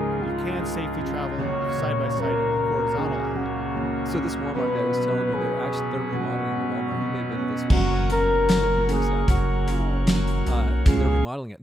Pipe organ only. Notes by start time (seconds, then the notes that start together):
Already playing: C#2 C#3 G#3 F4 G#4
1.37 A#3 F#4 C#5
4.55 B2 F#3 C#4 B4 F#5
7.70 A#4 C#5 F#5 C#6
10.85 G#4 F5